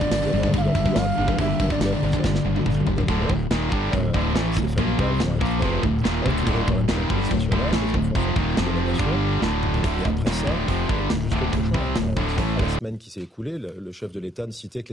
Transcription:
Already playing: G2 D3 G3 A#3 D4 G4 D5
0.01 G2 D3, kick
0.11 G1 G2 D3, snare, crash
0.22 G2 D3
0.33 G1 G2 D3, crash
0.43 G2 D3, kick
0.54 G1 G2 D3 F5, kick, crash
0.62 E5
0.75 G1 G2 D3, kick, crash
0.86 G2 D3, kick
0.96 G1 G2 D3 F5, snare, crash
1.18 G1 G2 D3 G3 A#3 D4 G4, crash
1.28 G2 D3, kick
1.38 G1 G2 D3 E5, kick, crash
1.59 G1 G2 D3, kick, crash
1.70 G2 D3 D5, kick
1.80 G1 G2 D3 D5, snare, crash
1.93 G2 D3
2.03 G1 G2 D3, crash
2.13 G2 D3, kick
2.24 G1 G2 D3, kick, snare
2.35 snare
2.45 G1 G2 D3
2.56 G2 D3, high tom
2.66 G1 G2 D3, mid tom
2.87 G1 G2 D3, floor tom
2.98 G2 D3, floor tom
3.08 D1 D2 A2 D3, kick, china
3.29 D1 D2 A2, kick
3.51 D#1 D#2 A#2 D#3, snare, china
3.72 G1 G2 D3 G3, kick
3.93 D1 D2 A2, kick, china
4.13 D1 D2 A2 D3, kick
4.35 A1 A2 E3 A3, snare, china
4.57 D1 D2 A2, kick
4.78 A#1 A#2 F3 A#3, kick, china
4.99 C2 C3 G3 C4, kick
5.20 D1 D2 A2, snare, china
5.40 A#1 A#2 F3 A#3, kick
5.62 F1 F2 C3 F3, kick, china
5.83 D1 D2 A2, kick
6.04 D#1 D#2 A#2 D#3, snare, china
6.25 D1 D2 A2 D3, kick
6.46 D1 D2 A2 D3, kick, china
6.67 D1 D2 A2, kick
6.88 D#1 D#2 A#2 D#3, snare, china
7.10 G1 G2 D3 G3, kick
7.31 D1 D2 A2, kick, china
7.51 D1 D2 A2 D3, kick
7.73 A1 A2 E3 A3, snare, china
7.94 D1 D2 A2, kick
8.15 F1 F2 C3 F3, kick, china
8.36 D#1 D#2 A#2 D#3, kick
8.57 F1 F2 C3 F3, snare, china
8.99 G1 G2 D3 G3, kick, china
9.42 D1 D2 A2 D3, snare
9.63 mid tom
9.74 floor tom
9.84 D1 D2 A2 D3, kick, open hi-hat
10.05 D1 D2 A2, kick
10.26 D#1 D#2 A#2 D#3, snare, open hi-hat
10.47 D1 D2 A2 D3, kick
10.68 F1 F2 C3 F3, kick, open hi-hat
10.89 G1 G2 D3 G3, kick
11.10 D1 D2 A2, snare, open hi-hat
11.31 D1 D2 A2 D3, kick
11.53 D1 D2 A2, kick, open hi-hat
11.74 C2 C3 G3 C4, kick
11.95 D1 D2 A2, snare, open hi-hat
12.16 D1 D2 A2 D3, kick
12.38 A1 A2 E3 A3, kick, open hi-hat
12.59 D1 D2 A2 D3, kick

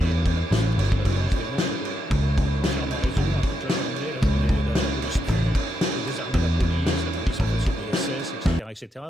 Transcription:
0.00 E2
0.25 kick, crash
0.51 A1, snare, crash
0.78 G1, crash
0.92 kick
1.05 F#1, kick, crash
1.32 kick, crash
1.58 snare, crash
1.85 crash
2.11 C#2, kick, crash
2.38 kick, crash
2.64 snare, crash
2.91 crash
3.04 kick
3.17 F#1, kick, crash
3.43 kick, crash
3.69 snare, crash
3.96 crash
4.22 C#2, kick, crash
4.49 kick, crash
4.75 snare, crash
5.02 crash
5.15 kick
5.28 A1, kick, crash
5.55 kick, crash
5.81 snare, crash
6.07 crash
6.34 E2, kick, crash
6.60 kick, crash
6.86 snare, crash
7.13 crash
7.27 kick
7.40 A1, kick, crash
7.66 kick, crash
7.93 snare, crash
8.19 crash
8.46 E2, kick, snare

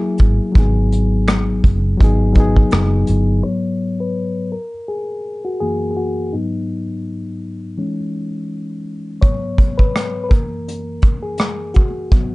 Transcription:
Already playing: F#3 A#3 E4 G#4
0.18 G#1, kick, closed hi-hat
0.52 G#1 F#3 A#3, kick, closed hi-hat
0.56 D#4 G#4
0.61 B3
0.92 closed hi-hat
1.28 finger snap, cross-stick, closed hi-hat
1.64 F#1, kick, closed hi-hat
1.97 G#1 F#3 B3, kick, closed hi-hat
2.02 D#4 G#4
2.33 F#3 B3, kick, closed hi-hat
2.37 D#4 G#4
2.56 kick
2.71 F#1, finger snap, cross-stick, closed hi-hat
3.07 G1, closed hi-hat
3.43 G#2 F#3 B3 C#5
4.00 B4
4.52 A#4
4.88 G#4
5.45 F#4
5.60 F#2 E3 A#3 G#4
5.90 G#4
5.97 F#4
6.33 G#2 F#3 B3 D#4
7.78 E3 G#3 C#4
9.21 G#2 F#3 B3 C#5, kick, closed hi-hat
9.58 kick, closed hi-hat
9.78 B4, kick
9.96 cross-stick, closed hi-hat
10.24 B4
10.29 F#2 E3 A#3 A#4, kick, closed hi-hat
10.68 closed hi-hat
11.02 kick, closed hi-hat
11.23 G#4
11.38 cross-stick, closed hi-hat
11.74 F#4, kick, closed hi-hat
12.11 G#2 F#3 B3, kick, closed hi-hat

